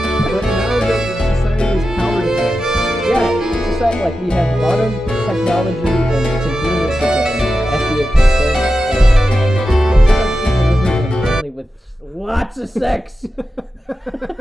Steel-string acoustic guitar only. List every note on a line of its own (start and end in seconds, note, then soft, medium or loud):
0.03 0.16 D3 medium
0.03 0.16 F#3 medium
0.03 0.16 A3 medium
0.03 0.16 D4 medium
0.03 0.16 F#4 medium
0.42 0.65 B2 medium
0.42 0.65 E3 medium
0.42 0.65 A3 medium
0.42 0.65 C#4 medium
0.42 0.65 A4 medium
0.81 0.93 B2 medium
0.81 0.93 E3 medium
0.81 0.93 A3 medium
0.81 0.94 C#4 medium
0.81 0.94 A4 medium
1.19 1.42 B2 medium
1.19 1.42 E3 medium
1.19 1.42 A3 medium
1.19 1.43 C#4 medium
1.19 1.42 A4 medium
1.59 1.70 B2 medium
1.59 1.71 E3 medium
1.59 1.71 A3 medium
1.59 1.71 C#4 medium
1.59 1.72 A4 medium
1.99 2.20 D3 soft
1.99 2.21 F3 soft
1.99 2.21 A#3 medium
1.99 2.21 D4 medium
1.99 2.21 A4 medium
2.37 2.49 D3 medium
2.37 2.49 F3 medium
2.37 2.49 A#3 medium
2.37 2.49 D4 medium
2.37 2.49 A4 medium
2.76 2.98 D3 medium
2.76 2.98 F3 medium
2.76 2.98 A#3 medium
2.76 2.98 D4 medium
2.76 2.98 A4 medium
3.14 3.26 D3 medium
3.14 3.26 F3 medium
3.14 3.26 A#3 medium
3.14 3.26 D4 medium
3.14 3.26 A4 medium
3.52 3.74 E3 soft
3.52 3.75 B3 medium
3.52 3.75 D4 medium
3.52 3.75 G#4 medium
3.91 4.03 E3 medium
3.91 4.03 B3 medium
3.91 4.04 D4 medium
3.91 4.03 G#4 medium
4.30 4.52 E3 medium
4.30 4.52 B3 medium
4.30 4.53 D4 medium
4.30 4.53 G#4 medium
4.69 4.80 E3 medium
4.69 4.81 B3 medium
4.69 4.81 D4 medium
4.69 4.81 G#4 medium
5.08 5.30 B2 medium
5.08 5.30 E3 medium
5.08 5.30 A3 medium
5.08 5.30 C#4 medium
5.08 5.30 A4 medium
5.46 5.58 B2 medium
5.46 5.58 E3 medium
5.46 5.58 A3 medium
5.46 5.58 C#4 medium
5.46 5.58 A4 medium
5.86 6.07 B2 medium
5.86 6.07 E3 medium
5.86 6.07 A3 medium
5.86 6.07 C#4 medium
5.86 6.08 A4 medium
6.24 6.35 B2 medium
6.24 6.35 E3 medium
6.24 6.36 A3 medium
6.24 6.35 C#4 medium
6.24 6.36 A4 medium
6.64 6.85 D3 soft
6.64 6.85 F#3 medium
6.64 6.85 A3 medium
6.64 6.85 E4 medium
6.64 6.85 F#4 medium
7.01 7.12 D3 medium
7.01 7.13 F#3 medium
7.01 7.13 A3 medium
7.01 7.13 E4 medium
7.01 7.13 F#4 medium
7.39 7.61 D3 medium
7.39 7.61 F#3 medium
7.39 7.61 A3 medium
7.39 7.62 E4 medium
7.39 7.62 F#4 medium
7.79 7.90 D3 medium
7.79 7.90 F#3 medium
7.79 7.90 A3 medium
7.79 7.90 E4 medium
7.79 7.90 F#4 medium
8.18 8.39 C3 medium
8.18 8.39 G3 medium
8.18 8.39 B3 medium
8.18 8.39 E4 medium
8.18 8.39 G4 medium
8.55 8.66 C3 medium
8.55 8.66 G3 medium
8.55 8.67 B3 medium
8.55 8.67 E4 medium
8.55 8.67 G4 medium
8.92 9.14 C3 medium
8.92 9.15 G3 medium
8.92 9.15 B3 medium
8.92 9.15 E4 medium
8.92 9.16 G4 medium
9.31 9.43 C3 medium
9.31 9.43 G3 medium
9.31 9.43 B3 medium
9.31 9.43 E4 medium
9.31 9.44 G4 medium
9.56 9.71 B3 soft
9.56 9.70 E4 soft
9.56 9.69 G4 soft
9.70 9.92 D3 medium
9.70 9.92 A3 soft
9.70 9.92 C4 medium
9.70 9.92 F#4 medium
9.70 9.93 A4 medium
10.07 10.19 D3 medium
10.07 10.20 A3 medium
10.07 10.20 C4 medium
10.07 10.21 F#4 medium
10.07 10.21 A4 medium
10.45 10.67 D3 medium
10.45 10.68 A3 medium
10.45 10.68 C4 medium
10.45 10.68 F#4 medium
10.45 10.68 A4 medium
10.85 10.96 D3 medium
10.85 10.97 A3 medium
10.85 10.97 C4 medium
10.85 10.97 F#4 medium
10.85 10.97 A4 medium
11.11 11.25 C4 soft
11.11 11.24 F#4 soft
11.11 11.24 A4 soft
11.25 11.42 G3 medium
11.25 11.42 B3 medium
11.25 11.42 E4 medium
11.25 11.42 G4 medium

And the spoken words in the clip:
but now society is powered again. Yeah, society like we have modern technology and convenience again at the expense of Love. It was like Equilibrium, only with lots of sex.